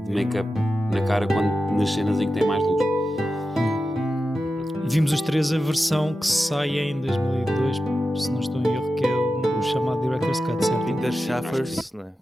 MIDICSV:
0, 0, Header, 1, 2, 480
1, 0, Start_track
1, 0, Tempo, 760456
1, 578, Time_signature, 4, 2, 24, 8
1, 2980, Tempo, 780234
1, 7340, End_track
2, 0, Start_track
2, 0, Title_t, "Nylon-string guitar"
2, 0, Program_c, 0, 24
2, 0, Note_on_c, 0, 45, 71
2, 0, Note_on_c, 0, 57, 56
2, 0, Note_on_c, 0, 64, 75
2, 101, Note_off_c, 0, 45, 0
2, 105, Note_on_c, 0, 47, 57
2, 343, Note_off_c, 0, 47, 0
2, 350, Note_on_c, 0, 45, 66
2, 550, Note_off_c, 0, 57, 0
2, 579, Note_off_c, 0, 64, 0
2, 583, Note_off_c, 0, 45, 0
2, 583, Note_on_c, 0, 65, 83
2, 586, Note_on_c, 0, 43, 72
2, 817, Note_off_c, 0, 65, 0
2, 820, Note_on_c, 0, 50, 63
2, 820, Note_on_c, 0, 67, 99
2, 1061, Note_on_c, 0, 59, 45
2, 1298, Note_off_c, 0, 59, 0
2, 1307, Note_on_c, 0, 59, 48
2, 1521, Note_on_c, 0, 69, 96
2, 1765, Note_off_c, 0, 69, 0
2, 1769, Note_on_c, 0, 71, 88
2, 2001, Note_off_c, 0, 67, 0
2, 2006, Note_off_c, 0, 50, 0
2, 2008, Note_on_c, 0, 67, 96
2, 2014, Note_on_c, 0, 50, 60
2, 2245, Note_off_c, 0, 71, 0
2, 2248, Note_on_c, 0, 64, 88
2, 2470, Note_off_c, 0, 43, 0
2, 2471, Note_off_c, 0, 59, 0
2, 2493, Note_off_c, 0, 67, 0
2, 2496, Note_off_c, 0, 50, 0
2, 2498, Note_on_c, 0, 48, 69
2, 2739, Note_off_c, 0, 48, 0
2, 2747, Note_on_c, 0, 52, 61
2, 2995, Note_on_c, 0, 55, 44
2, 3217, Note_off_c, 0, 64, 0
2, 3226, Note_on_c, 0, 67, 46
2, 3471, Note_on_c, 0, 64, 45
2, 3705, Note_off_c, 0, 55, 0
2, 3708, Note_on_c, 0, 55, 51
2, 3940, Note_off_c, 0, 52, 0
2, 3947, Note_on_c, 0, 52, 57
2, 4190, Note_off_c, 0, 55, 0
2, 4192, Note_on_c, 0, 55, 42
2, 4396, Note_off_c, 0, 52, 0
2, 4399, Note_off_c, 0, 64, 0
2, 4426, Note_on_c, 0, 43, 68
2, 4434, Note_on_c, 0, 65, 83
2, 4452, Note_off_c, 0, 67, 0
2, 4668, Note_off_c, 0, 65, 0
2, 4668, Note_on_c, 0, 50, 56
2, 4672, Note_on_c, 0, 67, 91
2, 4909, Note_off_c, 0, 55, 0
2, 4911, Note_on_c, 0, 59, 46
2, 5145, Note_off_c, 0, 59, 0
2, 5147, Note_on_c, 0, 59, 42
2, 5395, Note_on_c, 0, 69, 86
2, 5634, Note_off_c, 0, 69, 0
2, 5636, Note_on_c, 0, 71, 95
2, 5871, Note_off_c, 0, 50, 0
2, 5876, Note_off_c, 0, 71, 0
2, 5878, Note_on_c, 0, 50, 62
2, 5880, Note_off_c, 0, 67, 0
2, 5882, Note_on_c, 0, 69, 93
2, 6325, Note_off_c, 0, 59, 0
2, 6327, Note_off_c, 0, 43, 0
2, 6354, Note_on_c, 0, 52, 68
2, 6355, Note_off_c, 0, 50, 0
2, 6357, Note_off_c, 0, 69, 0
2, 6365, Note_on_c, 0, 71, 99
2, 6588, Note_on_c, 0, 55, 59
2, 6597, Note_off_c, 0, 71, 0
2, 6610, Note_on_c, 0, 69, 108
2, 6826, Note_on_c, 0, 59, 50
2, 7312, Note_off_c, 0, 69, 0
2, 7321, Note_on_c, 0, 64, 77
2, 7340, Note_off_c, 0, 52, 0
2, 7340, Note_off_c, 0, 55, 0
2, 7340, Note_off_c, 0, 59, 0
2, 7340, Note_off_c, 0, 64, 0
2, 7340, End_track
0, 0, End_of_file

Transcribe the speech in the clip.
de make-up na cara quando, nas cenas em que tem mais luz. Hum. Vimos os três a versão que sai em 2002, se não estou em erro, que é o, o chamado Director's Cut, certo? Peter Schaffers, não é?